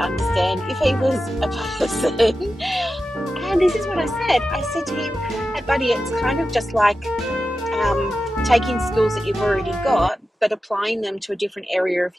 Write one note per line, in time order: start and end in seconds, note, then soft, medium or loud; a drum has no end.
0.00 0.28 A1 medium
0.00 0.27 G3 medium
0.00 0.27 A#3 medium
0.00 0.27 D4 medium
0.00 0.27 F4 medium
0.00 0.28 A4 medium
0.00 0.18 C5 medium
0.00 closed hi-hat soft
0.18 0.59 A#4 medium
0.18 kick medium
0.18 ride medium
0.30 0.81 G2 medium
0.57 0.84 A4 medium
0.57 closed hi-hat medium
0.73 open hi-hat soft
0.83 1.35 G2 medium
0.83 1.23 G3 medium
0.83 1.23 A#3 medium
0.83 1.23 D4 medium
0.83 1.24 F4 medium
0.83 1.01 G4 medium
0.83 1.24 A4 medium
0.83 kick soft
0.83 open hi-hat soft
1.00 1.26 F4 medium
1.11 closed hi-hat soft
1.26 1.62 G3 medium
1.26 1.62 A#3 medium
1.26 1.62 D4 medium
1.26 1.63 F4 medium
1.26 1.63 A#4 medium
1.26 snare soft
1.26 open hi-hat soft
1.37 1.62 D2 medium
1.37 kick soft
1.37 open hi-hat soft
1.41 1.54 G4 medium
1.57 1.80 A4 medium
1.64 1.90 G#1 medium
1.64 closed hi-hat medium
1.80 2.17 G4 medium
1.80 snare medium
1.80 ride medium
1.91 2.17 A#1 medium
1.91 2.65 G3 medium
1.91 2.65 A#3 medium
1.91 2.65 D4 medium
1.91 2.65 F4 medium
1.91 2.66 A4 medium
2.18 2.44 D2 medium
2.18 closed hi-hat soft
2.34 open hi-hat soft
2.45 2.96 D2 medium
2.45 kick soft
2.45 open hi-hat soft
2.72 2.92 C5 medium
2.72 closed hi-hat medium
2.88 3.30 D5 loud
2.88 open hi-hat soft
2.99 3.50 C2 medium
2.99 kick soft
2.99 open hi-hat soft
3.15 3.51 G3 medium
3.15 3.51 C4 medium
3.15 3.51 D4 medium
3.15 3.51 D#4 medium
3.15 3.51 A#4 medium
3.26 3.45 C5 medium
3.26 closed hi-hat soft
3.44 3.54 D5 medium
3.53 4.04 G1 medium
3.53 3.73 D#5 medium
3.53 kick soft
3.53 open hi-hat soft
3.68 4.01 D5 medium
3.68 snare medium
3.68 ride medium
3.94 4.05 G3 medium
3.94 4.05 C4 medium
3.94 4.06 D4 medium
3.94 4.06 D#4 medium
3.94 4.06 A#4 medium
3.99 4.07 C5 medium
4.07 4.40 C2 medium
4.07 4.32 A#4 medium
4.07 kick soft
4.07 open hi-hat soft
4.33 4.59 D#5 medium
4.33 closed hi-hat soft
4.42 4.51 D#2 medium
4.50 4.60 A#1 medium
4.50 open hi-hat soft
4.60 5.12 G1 medium
4.60 4.88 D5 medium
4.60 kick soft
4.60 open hi-hat soft
4.87 5.01 G3 medium
4.87 5.01 C4 medium
4.87 5.01 D4 medium
4.87 5.02 D#4 medium
4.87 5.02 A#4 medium
4.87 5.17 C5 medium
4.87 5.16 C5 medium
4.87 closed hi-hat medium
5.14 5.39 G1 medium
5.14 5.28 A#4 medium
5.14 5.31 A#4 medium
5.14 kick soft
5.14 open hi-hat soft
5.29 5.54 A4 medium
5.29 5.56 A4 medium
5.29 snare medium
5.29 ride medium
5.42 5.67 F#1 medium
5.57 open hi-hat soft
5.67 6.19 D2 medium
5.67 5.75 A#4 medium
5.67 5.77 A#4 medium
5.67 kick soft
5.67 open hi-hat soft
5.81 6.07 C5 medium
5.87 6.11 C5 medium
5.94 6.09 G3 medium
5.94 6.09 A#3 medium
5.94 6.09 D4 medium
5.94 6.09 F4 medium
5.94 6.09 A4 medium
5.94 closed hi-hat medium
6.10 6.46 A#4 medium
6.10 6.47 A#4 medium
6.10 open hi-hat soft
6.21 6.73 A#1 medium
6.21 6.96 G3 medium
6.21 6.96 A#3 medium
6.21 6.96 D4 medium
6.21 6.96 F4 medium
6.21 6.96 A4 medium
6.21 kick soft
6.21 open hi-hat soft
6.49 closed hi-hat medium
6.76 7.16 D2 medium
6.76 kick soft
6.76 open hi-hat soft
7.04 7.18 A#4 medium
7.04 7.19 A#4 medium
7.04 closed hi-hat medium
7.18 7.29 E2 medium
7.18 7.59 C5 medium
7.18 7.61 C5 loud
7.18 snare medium
7.18 ride medium
7.29 7.81 D#2 medium
7.29 8.03 G3 medium
7.29 8.04 C#4 medium
7.29 8.04 D#4 soft
7.29 8.04 F4 soft
7.29 8.05 A#4 medium
7.57 7.87 A#4 medium
7.57 closed hi-hat medium
7.84 8.09 A#1 medium
7.84 8.01 C#5 medium
7.84 8.04 C#5 loud
7.84 kick soft
7.84 open hi-hat soft
8.00 8.12 C5 medium
8.00 8.14 C5 medium
8.10 8.35 C#2 medium
8.10 8.25 A#4 medium
8.10 8.27 A#4 medium
8.10 closed hi-hat medium
8.26 8.54 A4 medium
8.26 8.56 A4 loud
8.26 open hi-hat soft
8.37 8.89 D2 medium
8.37 9.11 A3 medium
8.37 9.11 C4 medium
8.37 9.12 D4 medium
8.37 9.12 F#4 medium
8.37 9.12 A4 medium
8.37 kick soft
8.37 open hi-hat soft
8.53 8.93 F#4 medium
8.53 8.94 F#4 medium
8.65 closed hi-hat medium
8.80 kick soft
8.80 open hi-hat soft
8.92 9.43 A1 medium
8.92 9.19 A4 medium
8.92 kick soft
8.92 open hi-hat soft
9.20 closed hi-hat medium
9.34 9.63 G4 medium
9.34 9.65 G4 medium
9.34 snare medium
9.34 ride medium
9.45 9.85 G1 medium
9.61 10.01 F4 medium
9.61 10.02 F4 medium
9.72 closed hi-hat medium
9.87 9.97 G3 medium
9.87 9.98 A#3 medium
9.87 9.98 D4 medium
9.87 9.98 F4 medium
9.87 9.98 A4 medium
9.87 muted upright bass stroke soft
9.87 open hi-hat soft
9.99 10.10 A#1 medium
9.99 10.10 D4 medium
9.99 kick soft
9.99 open hi-hat soft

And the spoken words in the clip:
understand if he was a person. and this is what I said. I said to him, Hey, buddy, it's kind of just like um, taking skills that you've already got, but applying them to a different area of